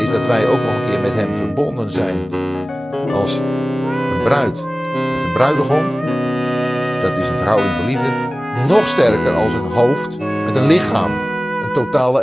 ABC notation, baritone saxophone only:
X:1
M:4/4
L:1/16
Q:"Swing 16ths" 1/4=80
K:E
V:1 name="Baritone saxophone" clef=bass
B,,6 G,,2 z2 F,,2 F,,2 z C, | =C,6 B,,2 z2 C,2 z C, C,2 | B,,6 B,,2 B,2 B,,2 B,, B,, B,2 | E,,3 z3 G,,4- G,, z4 z |]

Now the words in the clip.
is dat wij ook nog een keer met hem verbonden zijn als een bruid met een bruidegom. Dat is een verhouding van liefde. Nog sterker als een hoofd met een lichaam. Een totale